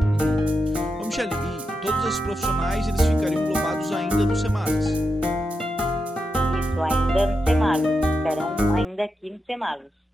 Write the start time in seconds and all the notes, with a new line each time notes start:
Already playing: G#2 D#4 F4 A#4
0.01 G#2
0.19 G#1 D#3, shaker
0.38 G#5
0.47 shaker
0.66 shaker
0.75 F1 F3, shaker
1.03 shaker
1.13 F5, shaker
1.31 F1 F4 G#4, shaker
1.41 shaker
1.59 shaker
1.68 G4, shaker
1.87 F1 C4, shaker
1.96 shaker
2.05 G4
2.14 shaker
2.24 F2
2.42 F1 C4, shaker
2.61 F5
2.71 shaker
2.90 shaker
2.98 D#2 D#3, shaker
3.18 shaker
3.27 shaker
3.36 D#5, shaker
3.45 shaker
3.55 D#2 D#4 G4, shaker
3.74 shaker
3.83 shaker
3.92 F4, shaker
4.10 G#1 G#2, shaker
4.20 shaker
4.29 A#4
4.48 G#2, shaker
4.66 G#1 D#3, shaker
4.86 G#5
4.94 shaker
5.23 F1 F3, shaker
5.50 shaker
5.60 F5, shaker
5.78 F1 F4 G#4, shaker
5.88 shaker
6.06 shaker
6.16 G4, shaker
6.34 F1 C4, shaker
6.44 shaker
6.53 G4
6.62 shaker
6.72 F2
6.90 F1 C4, shaker
7.09 F5
7.18 shaker
7.46 D#2 D#3, shaker
7.74 shaker
7.84 D#5, shaker
8.02 D#2 G4, shaker
8.12 shaker
8.30 shaker
8.39 F4, shaker
8.58 G#1 G#2, shaker
8.68 shaker
8.77 A#4